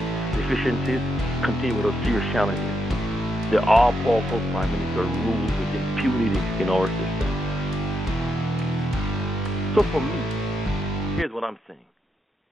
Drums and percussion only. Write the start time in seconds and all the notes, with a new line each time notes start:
0.33 kick, ride
0.85 ride
1.19 kick, ride
1.70 ride
2.05 kick, ride
2.57 ride
2.91 kick, snare, ride
3.43 ride
3.76 kick, ride
4.29 ride
4.63 kick, ride
5.14 ride
5.48 kick, ride
6.00 ride
6.34 kick, snare, ride
6.86 ride
7.21 kick, ride
7.72 ride
8.07 kick, ride
8.59 ride
8.78 snare
8.93 kick, ride
9.45 ride
9.79 kick, snare, ride
10.31 ride
10.66 kick
11.18 mid tom